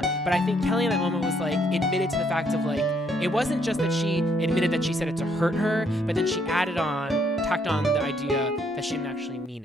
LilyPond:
\new Staff \with { instrumentName = "Nylon-string guitar" } { \time 6/8 \key a \major \tempo 4. = 64 << { fis''8 a''4 gis''8 fis''8 e''8 | fis''8 e''4 d''8 cis''4 | b'2~ b'8 r8 | r8 fis'16 a'16 b'8 cis''8 d''8 e''8 |
b'16 d''16 cis''8 gis'8 eis'4. | } \\ { d8 fis8 cis'8 fis8 cis'8 fis8 | cis8 a8 <a cis'>8 d8 a8 <a b>8 | e8 a8 <a b>8 e8 gis8 <gis b>8 | a,8 <a cis'>4. <a cis'>4 |
gis,8 <b cis'>4. <b cis'>4 | } >> }